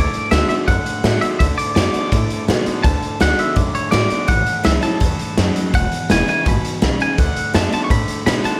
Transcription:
Already playing: upright bass D2, clean electric guitar D3 A3 D5, steel-string acoustic guitar D3
0.14 closed hi-hat
0.31 upright bass D2, steel-string acoustic guitar D3 A3 D4 F#4, clean electric guitar D3 B3 E5, snare, closed hi-hat
0.49 clean electric guitar D3 B3 E5, steel-string acoustic guitar D4 F#4, muted upright bass stroke, closed hi-hat
0.68 upright bass F#2, steel-string acoustic guitar A2, clean electric guitar D3 A3 F#5, kick, closed hi-hat
0.85 muted upright bass stroke, closed hi-hat
1.04 upright bass A2, steel-string acoustic guitar D3 A3 D4 F#4, clean electric guitar D3 B3, snare, closed hi-hat
1.21 clean electric guitar D3 B3 E5, steel-string acoustic guitar D4 F#4, muted upright bass stroke, closed hi-hat
1.39 upright bass D2, clean electric guitar D3 A3 E5, steel-string acoustic guitar D3, kick, closed hi-hat
1.58 clean electric guitar D5, muted upright bass stroke, closed hi-hat
1.75 upright bass F#2, steel-string acoustic guitar D3 A3 D4 F#4, clean electric guitar D3 B3 D5, snare, closed hi-hat
1.94 clean electric guitar D3 B3, steel-string acoustic guitar D4 F#4, muted upright bass stroke, closed hi-hat
2.12 upright bass A2, steel-string acoustic guitar A2, clean electric guitar D3 A3, kick, closed hi-hat
2.30 muted upright bass stroke, closed hi-hat
2.47 upright bass B2, clean electric guitar D3 B3, steel-string acoustic guitar D3 A3 D4 F#4, snare, closed hi-hat
2.65 clean electric guitar D3 B3, steel-string acoustic guitar D4 F#4, muted upright bass stroke, closed hi-hat
2.83 upright bass D2, clean electric guitar D3 A3 A5, steel-string acoustic guitar D3, kick, closed hi-hat
3.03 muted upright bass stroke, closed hi-hat
3.20 upright bass D2, steel-string acoustic guitar D3 A3 D4 F#4, clean electric guitar D3 B3 F#5, snare, closed hi-hat
3.38 clean electric guitar D3 B3 E5, closed hi-hat
3.56 upright bass F#2, steel-string acoustic guitar A2, clean electric guitar D3 A3 D5, kick, closed hi-hat
3.75 clean electric guitar C#5, muted upright bass stroke, closed hi-hat
3.91 upright bass A2, steel-string acoustic guitar D3 A3 D4 F#4, clean electric guitar D3 B3 D5, snare, closed hi-hat
4.10 clean electric guitar D3 B3, steel-string acoustic guitar D4 F#4, muted upright bass stroke, closed hi-hat
4.28 upright bass A1, steel-string acoustic guitar A2, clean electric guitar A2 E3 F#5, kick, closed hi-hat
4.46 muted upright bass stroke, closed hi-hat
4.64 upright bass C#2, clean electric guitar A2 F#3 E5, steel-string acoustic guitar E3 A3 C#4 E4, snare, closed hi-hat
4.81 clean electric guitar A2 F#3 A5, steel-string acoustic guitar C#4 E4, closed hi-hat
5.00 upright bass E2, steel-string acoustic guitar G2, clean electric guitar A2 E3, kick, closed hi-hat
5.19 muted upright bass stroke, closed hi-hat
5.37 steel-string acoustic guitar F#2, upright bass F#2, clean electric guitar A2 F#3, snare, closed hi-hat
5.55 clean electric guitar A2 F#3, closed hi-hat
5.73 upright bass E1, clean electric guitar E2 B2 F#5, steel-string acoustic guitar E2, kick, closed hi-hat
5.92 muted upright bass stroke, closed hi-hat
6.09 upright bass E1, clean electric guitar E2 C#3 G#5, steel-string acoustic guitar E3 G#3 B3 E4, snare, closed hi-hat
6.27 clean electric guitar E2 C#3 G#5, steel-string acoustic guitar B3 E4, muted upright bass stroke, closed hi-hat
6.46 upright bass G#1, clean electric guitar E2 B2 B5, steel-string acoustic guitar B2, kick, closed hi-hat
6.64 muted upright bass stroke, closed hi-hat
6.81 upright bass B1, clean electric guitar E2 C#3, steel-string acoustic guitar C#3, snare, closed hi-hat
6.99 clean electric guitar E2 C#3 G#5, muted upright bass stroke, closed hi-hat
7.17 upright bass D2, clean electric guitar D3 A3 F#5, steel-string acoustic guitar D3, kick, closed hi-hat
7.36 muted upright bass stroke, closed hi-hat
7.54 upright bass F#2, steel-string acoustic guitar D3 A3 D4 F#4, clean electric guitar D3 B3 A5, snare, closed hi-hat
7.72 clean electric guitar D3 B3 A5, steel-string acoustic guitar D4 F#4, muted upright bass stroke, closed hi-hat
7.84 clean electric guitar C#6
7.89 upright bass A2, steel-string acoustic guitar A2, clean electric guitar D3 A3 B5, kick, closed hi-hat
8.08 muted upright bass stroke, closed hi-hat
8.26 upright bass B2, clean electric guitar D3 B3 B5, steel-string acoustic guitar D3 A3 D4 F#4, snare, closed hi-hat
8.44 clean electric guitar D3 B3 A5, steel-string acoustic guitar D4 F#4, muted upright bass stroke, closed hi-hat

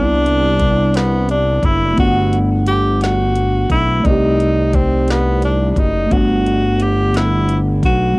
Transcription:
Already playing: analog synth bass C2, tine electric piano G3 B3 D4, tenor saxophone D4
0.03 tine electric piano E4
0.26 closed hi-hat
0.60 kick, closed hi-hat
0.94 tenor saxophone B3, snare, closed hi-hat
1.29 tenor saxophone D4, closed hi-hat
1.63 analog synth bass F#1, tenor saxophone E4, kick, closed hi-hat
1.93 tine electric piano A3 B3
1.98 analog synth bass G1, tine electric piano D4, tenor saxophone F#4, kick, closed hi-hat
2.04 tine electric piano F#5
2.33 closed hi-hat
2.66 tenor saxophone G4, closed hi-hat
3.01 tenor saxophone F#4, snare, closed hi-hat
3.35 closed hi-hat
3.70 analog synth bass B1, tenor saxophone E4, kick, closed hi-hat
4.00 tine electric piano A3 D5
4.05 analog synth bass C2, tenor saxophone D#4, tine electric piano D#4, kick, closed hi-hat
4.11 tine electric piano G4
4.40 closed hi-hat
4.73 tenor saxophone C4, kick, closed hi-hat
5.08 tenor saxophone B3, snare, closed hi-hat
5.42 tenor saxophone D4, closed hi-hat
5.71 tenor saxophone D4
5.76 analog synth bass F#1, tenor saxophone D#4, kick, closed hi-hat
6.06 tine electric piano A3 B3
6.11 analog synth bass G1, tine electric piano D4, tenor saxophone F#4, kick, closed hi-hat
6.17 tine electric piano F#5
6.46 closed hi-hat
6.80 tenor saxophone G4, closed hi-hat
7.14 tenor saxophone E4, snare, closed hi-hat
7.49 closed hi-hat
7.83 analog synth bass B1, tenor saxophone F#4, kick, closed hi-hat
8.13 tine electric piano G3

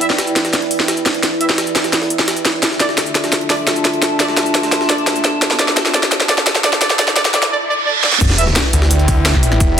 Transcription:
Already playing: analog synth pad E4 B4 E5, ambient pad E4 D5 G5
0.01 brass ensemble E4 B4 E5, closed hi-hat
0.10 snare
0.19 snare, closed hi-hat
0.27 closed hi-hat
0.36 snare, closed hi-hat
0.45 snare, closed hi-hat
0.53 snare, closed hi-hat
0.62 closed hi-hat
0.71 closed hi-hat, open hi-hat
0.80 snare
0.88 snare, closed hi-hat
0.97 closed hi-hat
1.06 snare, closed hi-hat
1.14 closed hi-hat
1.23 snare, closed hi-hat
1.41 brass ensemble E4 B4 E5, closed hi-hat
1.49 snare
1.58 snare, closed hi-hat
1.67 closed hi-hat
1.75 snare, closed hi-hat
1.84 snare, closed hi-hat
1.93 snare, closed hi-hat
2.02 snare
2.10 closed hi-hat
2.19 snare, closed hi-hat
2.28 snare, closed hi-hat
2.37 closed hi-hat
2.45 snare, closed hi-hat
2.63 analog synth pad D4 A4 E5, ambient pad F4, snare, closed hi-hat, riser
2.71 snare
2.80 brass ensemble D4 A4 D5, snare, closed hi-hat
2.89 ambient pad A5, snare
2.98 snare, closed hi-hat
3.06 closed hi-hat
3.15 snare, closed hi-hat
3.24 snare, closed hi-hat
3.32 snare, closed hi-hat
3.41 closed hi-hat
3.50 brass ensemble D4 A4 D5, snare, closed hi-hat, open hi-hat
3.67 snare, closed hi-hat
3.76 closed hi-hat
3.85 snare, closed hi-hat
3.94 closed hi-hat
4.02 snare, closed hi-hat
4.20 brass ensemble D4 A4 D5, snare, closed hi-hat
4.28 snare
4.37 snare, closed hi-hat
4.46 closed hi-hat
4.55 snare, closed hi-hat
4.63 snare, closed hi-hat
4.72 snare, closed hi-hat
4.81 snare
4.89 brass ensemble D4 A4 D5, snare, closed hi-hat
4.98 closed hi-hat
5.07 snare, closed hi-hat
5.16 closed hi-hat
5.24 snare, closed hi-hat
5.42 snare, closed hi-hat
5.51 snare
5.59 brass ensemble D4 A4 D5, snare, closed hi-hat
5.68 snare
5.77 snare, closed hi-hat
5.86 snare, closed hi-hat
5.94 brass ensemble D4 A4 D5, snare, closed hi-hat
6.03 snare, closed hi-hat
6.12 snare, closed hi-hat
6.20 snare, closed hi-hat
6.29 brass ensemble D4 A4 D5, snare, closed hi-hat, open hi-hat
6.38 snare
6.46 snare, closed hi-hat
6.55 snare, closed hi-hat
6.64 brass ensemble D4 A4 D5, snare, closed hi-hat
6.73 snare, closed hi-hat
6.81 brass ensemble D4 A4 D5, snare, closed hi-hat
6.90 snare
6.99 brass ensemble D4 A4 D5, snare, closed hi-hat
7.08 snare, closed hi-hat
7.16 brass ensemble D4 A4 D5, snare, closed hi-hat
7.25 snare, closed hi-hat
7.34 brass ensemble D4 A4 D5, snare, closed hi-hat
7.42 snare, closed hi-hat
7.51 brass ensemble D4 A4 D5, reverse cymbal
7.69 brass ensemble D4 A4 D5
7.86 brass ensemble D4 A4 D5
8.03 brass ensemble D4 A4 D5, snare
8.12 snare
8.21 detuned saw bass E1, ambient pad E4, analog synth pad E4 B4 E5, kick, closed hi-hat, crash, sub drop
8.29 ambient pad D5, snare
8.38 brass ensemble E4 B4 E5, ambient pad G5, closed hi-hat
8.47 snare
8.56 snare, closed hi-hat
8.73 detuned saw bass D2, closed hi-hat
8.82 snare
8.91 closed hi-hat
8.99 closed hi-hat
9.08 kick, closed hi-hat, open hi-hat
9.26 snare, closed hi-hat
9.34 kick, snare
9.43 closed hi-hat
9.52 snare, closed hi-hat
9.60 detuned saw bass E1, kick, closed hi-hat

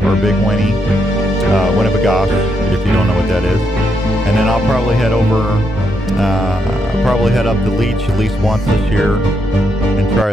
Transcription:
0.00 sub bass G1, double bass section G1, analog synth bass G2, cello section G2, french horn section D3 A#4, viola section G3, ambient pad A#3 D4 G4 D5, violin section A#4 D5
0.29 double bass section G1, cello section G2, analog synth bass G3, viola section A#3
0.58 double bass section G1, analog synth bass G2, cello section G2, viola section D4
0.86 double bass section G1, cello section G2, analog synth bass G2, viola section G3
1.16 double bass section G1, cello section G2, analog synth bass G3, viola section A#3
1.44 double bass section G1, cello section G2, analog synth bass G2, viola section G3
1.73 double bass section G1, cello section G2, analog synth bass G3, viola section A#3, felt piano D5
2.03 analog synth bass G2
2.31 double bass section G1, cello section G2, analog synth bass G2, viola section G3
2.60 double bass section G1, cello section G2, analog synth bass G2, viola section A#3
2.88 double bass section A1, sub bass A1, cello section A2, analog synth bass A2, french horn section D#3 C5, ambient pad A3 C4 D#4 A4, viola section A3, violin section A4 C5
3.18 double bass section A1, cello section A2, analog synth bass A3, viola section C4
3.46 double bass section A1, cello section A2, analog synth bass A2, viola section D#4, felt piano A4
3.75 double bass section A1, cello section A2, analog synth bass A2, viola section A3
4.04 double bass section A1, cello section A2, analog synth bass A3, viola section C4
4.33 double bass section A1, cello section A2, analog synth bass A2, viola section A3
4.62 double bass section A1, cello section A2, analog synth bass A3, viola section C4
4.92 analog synth bass A2
5.20 double bass section A1, cello section A2, analog synth bass A2, viola section A3
5.48 double bass section A1, analog synth bass A2, cello section A2, viola section C4
5.77 double bass section G1, sub bass G1, cello section G2, analog synth bass G2, french horn section D3 A#4, viola section G3, ambient pad A#3 D4 G4 D5, violin section A#4 D5, reverse cymbal
6.06 double bass section G1, cello section G2, analog synth bass G3, viola section A#3
6.35 double bass section G1, cello section G2, analog synth bass G2, viola section D4
6.64 double bass section G1, cello section G2, analog synth bass G2, viola section G3
6.93 double bass section G1, cello section G2, analog synth bass G3, viola section A#3
7.21 double bass section G1, analog synth bass G2, cello section G2, viola section G3
7.51 double bass section G1, cello section G2, analog synth bass G3, viola section A#3
7.80 analog synth bass G2, felt piano D5
8.09 double bass section G1, analog synth bass G2, cello section G2, viola section G3
8.38 double bass section G1, analog synth bass G2, cello section G2, viola section A#3
8.66 sub bass G1, double bass section G1, analog synth bass G2, cello section G2, french horn section D3 A#4, ambient pad A#3 D4 G4 D5, viola section D4, violin section A#4 D5, impact
8.96 double bass section G1, cello section G2, analog synth bass G3, viola section D4, violin section A#4 D5, felt piano A#4
9.24 double bass section G1, cello section G2, analog synth bass G2, viola section D4, violin section A#4 D5
9.52 double bass section G1, analog synth bass G2, cello section G2, viola section D4, violin section A#4 D5
9.82 double bass section G1, cello section G2, analog synth bass G3, viola section D4, violin section A#4 D5
10.10 double bass section G1, analog synth bass G2, cello section G2, viola section D4, violin section A#4 D5

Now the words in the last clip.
or Big Winnie, uh, Winnebagosh, if you don't know what that is, and then I'll probably head over, uh, probably head up to Leech at least once this year and try